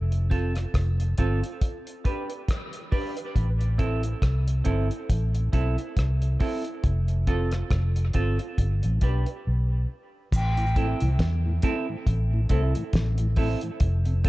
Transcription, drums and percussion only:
0.12 closed hi-hat
0.31 kick, closed hi-hat
0.55 cross-stick, closed hi-hat
0.74 kick, cross-stick, closed hi-hat
1.00 closed hi-hat
1.18 kick, closed hi-hat
1.44 closed hi-hat
1.62 kick, closed hi-hat
1.87 closed hi-hat
2.05 kick, closed hi-hat
2.30 closed hi-hat
2.48 kick, cross-stick, closed hi-hat
2.73 closed hi-hat
2.92 kick, open hi-hat
3.17 closed hi-hat
3.36 kick, closed hi-hat
3.61 closed hi-hat
3.79 kick, closed hi-hat
4.03 closed hi-hat
4.22 kick, cross-stick, closed hi-hat
4.48 closed hi-hat
4.65 kick, closed hi-hat
4.91 closed hi-hat
5.09 kick, closed hi-hat
5.35 closed hi-hat
5.53 kick, closed hi-hat
5.78 closed hi-hat
5.97 kick, cross-stick, closed hi-hat
6.22 closed hi-hat
6.40 kick, open hi-hat
6.64 closed hi-hat
6.84 kick, closed hi-hat
7.08 closed hi-hat
7.27 kick, closed hi-hat
7.51 cross-stick, closed hi-hat
7.71 kick, cross-stick, closed hi-hat
7.96 closed hi-hat
8.13 kick, closed hi-hat
8.39 closed hi-hat
8.58 kick, closed hi-hat
8.83 closed hi-hat
9.01 kick, closed hi-hat
9.26 closed hi-hat
10.32 kick, crash, cabasa
10.57 closed hi-hat
10.76 kick, closed hi-hat
11.00 closed hi-hat
11.19 kick, snare, closed hi-hat
11.62 kick, closed hi-hat
12.07 kick, closed hi-hat
12.49 kick, closed hi-hat
12.75 closed hi-hat
12.93 kick, snare, closed hi-hat
13.18 closed hi-hat
13.36 kick, open hi-hat
13.61 closed hi-hat
13.80 kick, closed hi-hat
14.05 closed hi-hat
14.25 kick, closed hi-hat

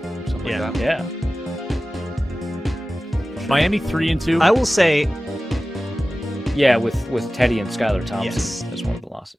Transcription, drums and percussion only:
0.03 open hi-hat
0.15 closed hi-hat
0.27 kick, closed hi-hat
0.39 closed hi-hat
0.51 open hi-hat
0.63 closed hi-hat
0.75 kick, snare, closed hi-hat
0.87 closed hi-hat
0.99 open hi-hat
1.11 closed hi-hat
1.22 kick, closed hi-hat
1.34 closed hi-hat
1.46 open hi-hat
1.58 closed hi-hat
1.70 kick, snare, closed hi-hat
1.82 closed hi-hat
1.94 snare, open hi-hat
2.06 closed hi-hat
2.18 kick, closed hi-hat
2.30 closed hi-hat
2.41 open hi-hat
2.54 closed hi-hat
2.65 kick, snare, closed hi-hat
2.77 closed hi-hat
2.89 open hi-hat
3.01 closed hi-hat
3.13 kick, closed hi-hat
3.25 closed hi-hat
3.37 open hi-hat
3.49 closed hi-hat
3.60 kick, snare, closed hi-hat
3.73 closed hi-hat
3.84 open hi-hat
3.96 closed hi-hat
4.08 kick, closed hi-hat
4.20 closed hi-hat
4.32 open hi-hat
4.44 closed hi-hat
4.56 kick, snare, closed hi-hat
4.68 closed hi-hat
4.80 open hi-hat
4.91 closed hi-hat
5.03 kick, closed hi-hat
5.15 closed hi-hat
5.27 open hi-hat
5.39 closed hi-hat
5.51 kick, snare, closed hi-hat
5.63 closed hi-hat
5.75 snare, open hi-hat
5.87 closed hi-hat
5.99 kick, closed hi-hat
6.11 closed hi-hat
6.22 open hi-hat
6.34 closed hi-hat
6.46 kick, snare, closed hi-hat
6.58 closed hi-hat
6.70 open hi-hat
6.82 closed hi-hat
6.94 kick, closed hi-hat
7.06 closed hi-hat
7.18 open hi-hat
7.30 closed hi-hat
7.42 kick, snare, closed hi-hat
7.53 closed hi-hat
7.65 open hi-hat
7.77 closed hi-hat
7.89 kick, closed hi-hat
8.01 closed hi-hat
8.13 open hi-hat
8.25 closed hi-hat
8.37 kick, snare, closed hi-hat
8.49 closed hi-hat
8.61 open hi-hat
8.73 closed hi-hat
8.84 kick, closed hi-hat
8.96 closed hi-hat

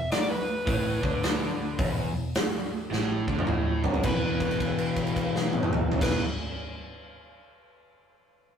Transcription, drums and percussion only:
0.11 snare, open hi-hat
0.67 kick, open hi-hat
1.03 kick
1.23 snare, open hi-hat
1.79 kick, open hi-hat
2.35 snare, open hi-hat
2.93 snare
3.28 kick
3.39 mid tom
3.47 mid tom
3.84 floor tom
3.94 floor tom
4.03 kick, crash
4.40 kick, crash
4.51 crash
4.60 kick, crash
4.79 crash
4.96 kick, crash
5.07 crash
5.16 kick, crash
5.36 snare
5.53 high tom
5.63 mid tom
5.73 mid tom
5.92 floor tom
6.01 kick, snare, crash

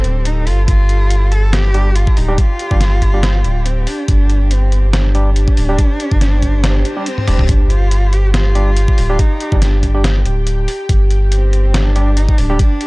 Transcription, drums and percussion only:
0.04 closed hi-hat
0.25 closed hi-hat
0.47 open hi-hat
0.68 kick, closed hi-hat
0.89 closed hi-hat
1.10 closed hi-hat
1.32 closed hi-hat
1.53 snare, closed hi-hat
1.74 closed hi-hat
1.96 closed hi-hat
2.07 kick
2.17 open hi-hat
2.38 kick, closed hi-hat
2.59 closed hi-hat
2.71 kick
2.81 snare, closed hi-hat
3.02 kick, closed hi-hat
3.23 snare, closed hi-hat
3.44 closed hi-hat
3.66 closed hi-hat
3.87 open hi-hat
4.08 kick, closed hi-hat
4.30 closed hi-hat
4.51 closed hi-hat
4.72 closed hi-hat
4.93 snare, closed hi-hat
5.15 closed hi-hat
5.36 closed hi-hat
5.48 kick
5.57 open hi-hat
5.79 kick, closed hi-hat
6.00 closed hi-hat
6.12 kick
6.21 snare, closed hi-hat
6.42 kick, closed hi-hat
6.64 snare, closed hi-hat
6.85 closed hi-hat
7.06 closed hi-hat
7.18 high tom
7.28 open hi-hat, mid tom
7.39 mid tom
7.49 kick, closed hi-hat
7.70 closed hi-hat
7.91 closed hi-hat
8.13 closed hi-hat
8.34 snare, closed hi-hat
8.55 closed hi-hat
8.77 closed hi-hat
8.88 kick
8.98 open hi-hat
9.19 kick, closed hi-hat
9.40 closed hi-hat
9.52 kick
9.62 snare, closed hi-hat
9.83 kick, closed hi-hat
10.04 snare, closed hi-hat
10.26 closed hi-hat
10.47 closed hi-hat
10.68 open hi-hat
10.89 kick, closed hi-hat
11.11 closed hi-hat
11.32 closed hi-hat
11.53 closed hi-hat
11.74 snare, closed hi-hat
11.96 closed hi-hat
12.17 closed hi-hat
12.29 kick
12.38 open hi-hat
12.59 kick, closed hi-hat
12.81 closed hi-hat

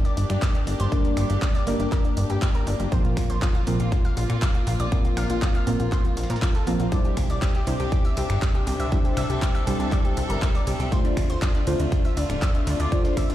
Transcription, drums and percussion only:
0.05 snare, closed hi-hat
0.17 closed hi-hat, open hi-hat
0.30 finger snap, closed hi-hat
0.42 kick, snare, clap, closed hi-hat
0.55 closed hi-hat
0.67 closed hi-hat, open hi-hat
0.80 closed hi-hat
0.92 kick, closed hi-hat
1.05 closed hi-hat
1.17 finger snap, open hi-hat
1.30 closed hi-hat
1.42 kick, snare, clap, closed hi-hat
1.55 snare, closed hi-hat
1.67 snare, closed hi-hat, open hi-hat
1.80 closed hi-hat
1.92 kick, clap, closed hi-hat
2.05 closed hi-hat
2.17 closed hi-hat, open hi-hat
2.30 closed hi-hat
2.42 kick, snare, clap, closed hi-hat
2.55 closed hi-hat
2.67 closed hi-hat, open hi-hat
2.80 snare, closed hi-hat
2.92 kick, closed hi-hat
3.05 closed hi-hat
3.17 finger snap, kick, snare, closed hi-hat, open hi-hat
3.30 closed hi-hat
3.42 kick, snare, clap, closed hi-hat
3.55 snare, closed hi-hat
3.67 closed hi-hat, open hi-hat
3.80 snare, closed hi-hat
3.92 kick, closed hi-hat
4.05 snare, closed hi-hat
4.17 closed hi-hat, open hi-hat
4.30 finger snap, closed hi-hat
4.42 kick, snare, clap, closed hi-hat
4.55 closed hi-hat
4.67 closed hi-hat, open hi-hat
4.80 closed hi-hat
4.92 kick, closed hi-hat
5.05 closed hi-hat
5.17 finger snap, open hi-hat
5.30 closed hi-hat
5.42 kick, snare, clap, closed hi-hat
5.55 snare, closed hi-hat
5.67 snare, closed hi-hat, open hi-hat
5.80 closed hi-hat
5.92 kick, clap, closed hi-hat
6.05 closed hi-hat
6.17 snare, closed hi-hat, open hi-hat
6.23 snare, closed hi-hat
6.30 snare, closed hi-hat
6.36 snare, closed hi-hat
6.42 kick, snare, clap, closed hi-hat
6.55 closed hi-hat
6.67 closed hi-hat, open hi-hat
6.80 snare, closed hi-hat
6.92 kick, closed hi-hat
7.05 closed hi-hat
7.17 finger snap, kick, snare, closed hi-hat, open hi-hat, ride
7.30 closed hi-hat
7.42 kick, snare, clap, closed hi-hat
7.55 snare, closed hi-hat
7.67 closed hi-hat, open hi-hat, ride
7.80 snare, closed hi-hat
7.92 kick, closed hi-hat
8.05 snare, closed hi-hat
8.17 closed hi-hat, open hi-hat, ride
8.30 finger snap, closed hi-hat
8.42 kick, snare, clap, closed hi-hat
8.55 closed hi-hat
8.67 closed hi-hat, open hi-hat, ride
8.80 closed hi-hat
8.92 kick, closed hi-hat
9.05 closed hi-hat
9.17 finger snap, open hi-hat, ride
9.30 closed hi-hat
9.42 kick, snare, clap, closed hi-hat
9.55 snare, closed hi-hat
9.67 snare, closed hi-hat, open hi-hat, ride
9.80 closed hi-hat
9.92 kick, clap, closed hi-hat
10.05 closed hi-hat
10.17 closed hi-hat, open hi-hat, ride
10.30 closed hi-hat
10.42 kick, snare, clap, closed hi-hat
10.55 closed hi-hat
10.67 closed hi-hat, open hi-hat, ride
10.80 snare, closed hi-hat
10.92 kick, closed hi-hat
11.05 closed hi-hat
11.17 finger snap, kick, snare, closed hi-hat, open hi-hat, ride
11.30 closed hi-hat
11.42 kick, snare, clap, closed hi-hat
11.55 snare, closed hi-hat
11.67 closed hi-hat, open hi-hat, ride
11.80 snare, closed hi-hat
11.92 kick, closed hi-hat
12.05 snare, closed hi-hat
12.17 closed hi-hat, open hi-hat, ride
12.30 finger snap, closed hi-hat
12.42 kick, snare, clap, closed hi-hat
12.55 closed hi-hat
12.67 snare, closed hi-hat, open hi-hat, ride
12.80 closed hi-hat
12.92 kick, closed hi-hat
13.05 snare, closed hi-hat
13.17 finger snap, kick, open hi-hat, ride
13.30 closed hi-hat

